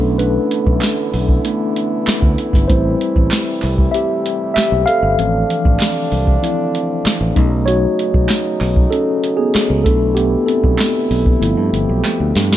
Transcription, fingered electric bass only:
0.00 0.37 B1 loud
0.67 0.79 B1 medium
1.14 1.38 B1 medium
2.07 muted fingered electric bass stroke soft
2.22 2.35 D2 medium
2.53 2.66 G1 medium
2.70 2.94 A1 loud
3.16 3.28 A1 medium
3.63 3.87 C2 medium
4.56 muted fingered electric bass stroke soft
4.72 4.84 B1 medium
5.03 5.15 G1 medium
5.18 5.43 A1 loud
5.65 5.77 A1 medium
6.12 6.36 C2 medium
7.05 muted fingered electric bass stroke soft
7.21 7.33 A1 medium
7.37 7.85 B1 loud
8.14 8.26 B1 medium
8.61 8.85 B1 medium
9.55 muted fingered electric bass stroke soft
9.70 9.86 C#2 medium
9.86 10.35 B1 medium
10.64 10.76 B1 medium
11.11 11.35 B1 medium
11.42 11.54 G1 loud
11.57 11.69 G2 medium
11.73 11.85 G1 medium
11.89 12.01 B1 loud
12.20 12.32 D2 medium
12.36 12.56 G2 loud

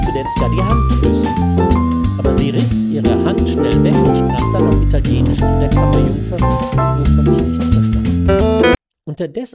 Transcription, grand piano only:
0.06 0.25 A5 medium
0.25 0.37 A#5 medium
0.40 0.58 C6 medium
0.58 0.70 C#6 medium
0.71 0.83 D6 medium
1.02 1.21 A3 medium
1.02 1.22 D4 medium
1.02 1.22 G4 medium
1.02 1.22 A#4 medium
1.26 1.37 A5 medium
1.41 1.59 G5 medium
1.57 1.68 G3 medium
1.57 1.69 C4 medium
1.57 1.69 F4 soft
1.57 1.69 A4 medium
1.57 1.71 A5 medium
1.76 2.23 C6 medium
2.24 2.36 G3 medium
2.24 2.36 C4 medium
2.24 2.36 F4 medium
2.24 2.36 A4 medium
3.03 3.53 F3 medium
3.03 3.54 A#3 medium
3.03 3.54 E4 medium
3.03 3.54 G4 medium
3.58 3.89 D4 medium
3.58 3.90 G4 medium
3.58 3.89 A4 medium
3.58 3.90 A#4 medium
3.91 4.02 G3 medium
3.91 4.03 C4 medium
3.91 4.03 F4 medium
3.91 4.03 G4 medium
3.91 4.05 A5 medium
4.05 4.23 G3 medium
4.05 4.23 C4 medium
4.05 4.23 F4 medium
4.05 4.24 A4 medium
4.05 4.26 G5 medium
4.29 4.39 A5 medium
4.42 4.90 C6 medium
4.59 4.70 A3 medium
4.59 4.70 D4 medium
4.59 4.70 G4 medium
4.59 4.71 A#4 medium
5.41 5.71 A4 medium
5.41 5.71 E5 medium
5.41 5.71 F5 medium
5.41 5.71 A5 medium
5.76 5.94 C5 medium
5.76 5.94 G5 medium
5.76 5.94 A5 medium
5.76 5.94 C6 medium
5.93 6.04 G3 medium
5.93 6.04 C4 medium
5.93 6.04 F4 medium
5.93 6.05 A4 medium
6.42 6.71 C5 medium
6.42 6.71 G5 medium
6.42 6.72 A5 medium
6.42 6.71 C6 medium
6.78 6.88 E5 medium
6.78 6.89 A5 medium
6.78 6.88 C6 medium
6.78 6.88 E6 medium
7.26 7.37 F3 medium
7.26 7.37 A#3 medium
7.26 7.37 E4 medium
7.26 7.38 G4 medium
8.59 8.75 F3 medium
8.59 8.75 A#3 medium
8.59 8.75 E4 medium
8.59 8.75 A4 medium
8.59 8.75 C5 medium

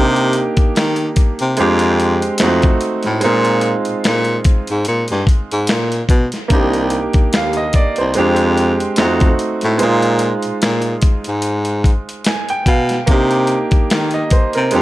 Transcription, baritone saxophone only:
0.00 0.44 C3 loud
0.58 0.65 D#3 soft
0.77 1.09 D#3 medium
1.41 1.55 C3 medium
1.59 2.23 F2 loud
2.41 2.73 F2 medium
3.06 3.19 A2 medium
3.24 3.74 A#2 loud
3.88 3.95 A#2 soft
4.07 4.38 A#2 medium
4.70 4.84 G#2 medium
4.88 5.05 A#2 medium
5.11 5.25 G2 medium
5.52 5.66 G#2 medium
5.71 6.02 A#2 medium
6.10 6.28 B2 medium
6.51 7.02 C2 loud
7.15 7.22 D#2 soft
7.36 7.67 D#2 medium
7.99 8.13 C2 medium
8.18 8.81 F2 loud
9.00 9.31 F2 medium
9.64 9.77 A2 medium
9.82 10.32 A#2 loud
10.46 10.52 A#2 soft
10.64 10.95 A#2 loud
11.28 11.92 G#2 medium
12.67 12.99 B2 loud
13.09 13.59 C3 loud
13.73 13.80 D#3 soft
13.92 14.24 D#3 medium
14.56 14.70 C3 medium
14.74 14.81 F2 loud

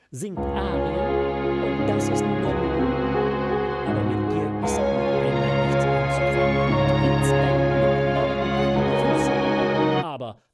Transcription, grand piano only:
0.37 2.39 C#2 soft
0.73 1.29 C#4 soft
1.09 1.40 F4 soft
1.09 1.40 G#4 soft
1.44 1.74 F4 soft
1.44 1.74 G#4 soft
1.79 2.31 G#2 soft
2.11 2.41 F4 soft
2.11 2.42 G#4 soft
2.45 4.59 C#2 soft
2.79 3.36 C4 soft
3.14 3.46 F#4 soft
3.14 3.47 G#4 soft
3.50 3.83 F#4 soft
3.50 3.84 G#4 soft
3.87 4.48 G#2 soft
4.27 4.59 F#4 soft
4.27 4.60 G#4 soft
4.63 6.68 C#2 soft
4.79 5.07 C#5 soft
4.96 5.25 F4 soft
5.13 5.42 G#4 soft
5.32 5.61 F4 soft
5.49 5.78 C#5 soft
5.67 5.96 F4 soft
5.84 6.13 G#4 soft
6.01 6.30 F4 soft
6.18 6.47 C#5 soft
6.35 6.64 F4 soft
6.53 6.81 G#4 soft
6.69 6.98 G#2 soft
6.86 7.14 C#5 soft
7.03 7.31 F4 soft
7.20 7.48 G#4 soft
7.38 7.66 F4 soft
7.55 7.83 C#5 soft
7.72 8.00 F4 soft
7.88 8.17 G#4 soft
8.07 8.35 F4 soft
8.23 8.51 C#5 soft
8.41 8.69 F4 soft
8.59 8.76 G#4 soft
8.76 10.05 C#2 soft
8.93 9.21 A#4 soft
9.10 9.38 D#4 soft
9.27 9.55 F#4 soft
9.45 9.72 D#4 soft
9.61 9.89 A#4 soft
9.78 10.05 D#4 soft
9.96 10.05 F#4 soft

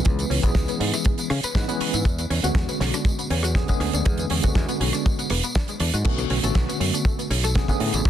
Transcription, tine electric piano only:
0.00 0.40 E3 medium
0.00 0.40 G#3 medium
0.00 0.40 B3 medium
0.00 0.41 C#4 medium
0.00 0.41 B4 medium
0.42 1.27 E3 medium
0.42 1.27 G#3 medium
0.42 1.27 B3 medium
0.42 1.28 C#4 medium
0.42 1.28 G#4 loud
1.55 1.66 E3 loud
1.55 1.66 G#3 medium
1.55 1.66 B3 medium
1.55 1.66 C#4 medium
1.55 1.67 B4 loud
1.68 2.04 E3 medium
1.68 2.04 G#3 medium
1.68 2.04 B3 medium
1.68 2.04 C#4 medium
1.68 2.04 B4 medium
2.43 3.27 D3 medium
2.43 3.27 G#3 medium
2.43 3.27 B3 medium
2.43 3.28 C#4 medium
2.43 3.28 F#4 loud
3.55 3.66 D3 loud
3.55 3.66 G#3 medium
3.55 3.66 B3 medium
3.55 3.67 C#4 medium
3.55 3.67 G#4 loud
3.68 4.40 D3 medium
3.68 4.40 G#3 medium
3.68 4.40 B3 medium
3.68 4.41 C#4 medium
3.68 4.41 G#4 medium
4.42 5.27 D3 medium
4.42 5.27 G#3 medium
4.42 5.27 B3 medium
4.42 5.28 C#4 medium
4.42 5.28 F#4 loud
6.04 6.38 D3 loud
6.04 6.38 A3 medium
6.04 6.38 B3 medium
6.04 6.38 C#4 medium
6.04 6.38 F#4 loud
6.42 7.27 D3 medium
6.42 7.27 A3 medium
6.42 7.27 B3 medium
6.42 7.28 C#4 medium
6.42 7.28 F#4 loud
7.55 7.66 D3 medium
7.55 7.66 A3 medium
7.55 7.66 B3 medium
7.55 7.66 C#4 medium
7.55 7.67 G#4 loud
7.68 8.10 D3 medium
7.68 8.10 A3 medium
7.68 8.10 B3 medium
7.68 8.10 C#4 medium
7.68 8.10 G#4 medium

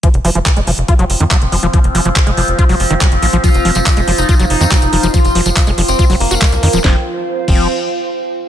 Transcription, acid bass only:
0.03 0.09 F3 loud
0.25 0.30 F3 loud
0.35 0.39 F3 loud
0.57 0.60 G#3 medium
0.67 0.71 F3 medium
0.88 0.94 F4 loud
0.99 1.05 F#3 loud
1.20 1.24 D#3 loud
1.31 1.37 F#3 medium
1.52 1.56 F3 medium
1.63 1.67 F3 loud
1.74 1.79 F3 loud
1.95 2.01 F3 loud
2.05 2.09 F3 loud
2.27 2.31 G#3 medium
2.37 2.41 F3 medium
2.59 2.64 F4 loud
2.69 2.75 F#3 loud
2.91 2.94 D#3 loud
3.01 3.07 F#3 medium
3.22 3.26 F3 medium
3.33 3.37 F3 loud
3.44 3.50 F3 loud
3.65 3.71 F3 loud
3.76 3.80 F3 loud
3.97 4.01 G#3 medium
4.08 4.11 F3 medium
4.29 4.35 F4 loud
4.39 4.45 F#3 loud
4.61 4.65 D#3 loud
4.71 4.77 F#3 medium
4.93 4.97 F3 medium
5.03 5.07 F3 loud
5.14 5.20 F3 loud
5.35 5.41 F3 loud
5.46 5.50 F3 loud
5.67 5.71 G#3 medium
5.78 5.82 F3 medium
5.99 6.05 F4 medium
6.10 6.15 F#3 loud
6.31 6.35 F#4 medium
6.42 6.45 G#3 loud
6.63 6.69 D#3 medium
6.74 6.79 F3 loud
6.84 6.96 F3 medium
7.48 7.68 F3 medium

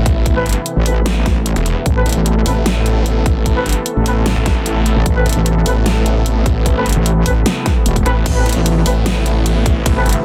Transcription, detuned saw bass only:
0.06 0.44 A1 loud
0.46 0.54 G1 loud
1.56 1.74 E1 loud
2.06 2.14 A1 medium
2.46 2.84 A1 medium
2.86 3.24 A1 medium
3.26 3.64 A1 loud
3.66 3.74 G1 medium
4.36 4.94 A1 loud
5.26 5.35 A1 medium
5.66 6.04 A1 medium
6.06 6.44 A1 loud
6.46 6.84 A1 loud
6.86 6.95 G1 medium
8.06 8.24 A1 loud
8.46 8.54 A1 medium
8.86 9.24 A1 medium
9.26 9.64 A1 loud
9.66 10.04 A1 loud
10.06 10.14 G1 medium

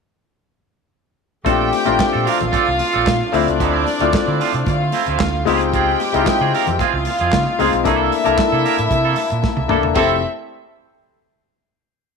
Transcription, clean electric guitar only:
1.45 1.70 C4 medium
1.45 1.71 D4 medium
1.45 1.71 A4 medium
1.72 muted clean electric guitar stroke soft
1.86 1.97 C4 medium
1.86 1.98 D4 medium
1.86 1.97 A#4 medium
2.12 2.24 C4 soft
2.12 2.25 D4 medium
2.12 2.24 A4 medium
2.25 2.42 C4 medium
2.25 2.40 D4 medium
2.25 2.40 A#4 medium
2.40 muted clean electric guitar stroke medium
2.52 2.68 C4 medium
2.52 2.67 D4 medium
2.52 2.66 A4 medium
2.67 muted clean electric guitar stroke soft
2.79 muted clean electric guitar stroke soft
2.93 3.05 C4 medium
2.93 3.05 D4 medium
2.93 3.05 A4 medium
3.21 muted clean electric guitar stroke soft
3.32 3.49 F3 medium
3.32 3.47 C4 medium
3.32 3.46 E4 medium
3.47 muted clean electric guitar stroke soft
3.60 3.85 F3 medium
3.60 3.85 C4 medium
3.60 3.85 E4 medium
3.87 muted clean electric guitar stroke soft
4.01 4.12 F3 medium
4.01 4.12 C4 medium
4.01 4.12 F4 medium
4.28 4.39 F3 soft
4.28 4.39 C4 soft
4.28 4.39 E4 medium
4.40 4.56 F3 medium
4.40 4.54 C4 medium
4.40 4.54 F4 medium
4.55 muted clean electric guitar stroke soft
4.68 muted clean electric guitar stroke soft
4.80 muted clean electric guitar stroke soft
4.93 5.09 F3 medium
4.93 5.08 C4 medium
4.93 5.08 E4 medium
5.09 5.20 F3 soft
5.09 5.20 C4 soft
5.09 5.19 E4 medium
5.35 muted clean electric guitar stroke soft
5.47 5.67 C4 medium
5.47 5.61 F4 medium
5.47 5.60 G#4 medium
5.61 muted clean electric guitar stroke soft
5.74 5.98 C4 medium
5.74 5.98 F4 medium
5.74 5.99 G#4 medium
6.00 muted clean electric guitar stroke soft
6.15 6.26 C4 soft
6.15 6.26 F4 medium
6.15 6.25 A#4 medium
6.27 muted clean electric guitar stroke soft
6.41 6.52 C4 soft
6.41 6.52 F4 soft
6.41 6.52 G#4 medium
6.54 6.69 C4 medium
6.54 6.68 F4 medium
6.54 6.68 A#4 loud
6.68 muted clean electric guitar stroke soft
6.80 6.95 C4 medium
6.80 6.94 F4 medium
6.80 6.93 G#4 medium
6.94 muted clean electric guitar stroke soft
7.06 muted clean electric guitar stroke soft
7.21 7.32 C4 soft
7.21 7.32 F4 soft
7.21 7.31 G#4 medium
7.47 muted clean electric guitar stroke soft
7.59 7.75 C4 medium
7.59 7.73 F4 medium
7.59 7.72 G#4 medium
7.73 muted clean electric guitar stroke soft
7.85 8.10 A#3 medium
7.85 8.10 E4 medium
7.85 8.11 A4 medium
8.12 muted clean electric guitar stroke soft
8.25 8.37 A#3 medium
8.25 8.37 E4 medium
8.25 8.37 A#4 medium
8.38 muted clean electric guitar stroke soft
8.52 8.63 A#3 soft
8.52 8.63 E4 medium
8.52 8.63 A4 medium
8.64 8.80 A#3 medium
8.64 8.79 E4 medium
8.64 8.78 A#4 medium
8.79 muted clean electric guitar stroke medium
8.91 muted clean electric guitar stroke soft
9.05 9.16 A#3 medium
9.05 9.16 E4 medium
9.05 9.17 A4 medium
9.17 muted clean electric guitar stroke soft
9.31 muted clean electric guitar stroke soft
9.57 muted clean electric guitar stroke soft
9.69 9.85 A#3 medium
9.69 9.83 E4 medium
9.69 9.83 A4 medium
9.84 muted clean electric guitar stroke soft
9.96 10.13 C4 medium
9.96 10.13 E4 medium
9.96 10.14 A4 medium

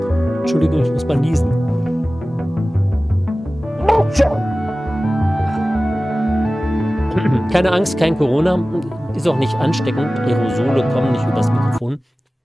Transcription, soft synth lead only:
0.00 0.11 B4 medium
0.09 0.82 C#5 loud
0.80 1.86 B4 medium
3.62 4.34 D5 medium
4.33 5.05 F#5 loud
5.03 5.76 G5 loud
5.74 6.46 F#5 loud
6.45 7.51 A5 loud
9.28 9.99 A5 loud
9.98 10.70 F#5 loud
10.68 11.39 E5 medium

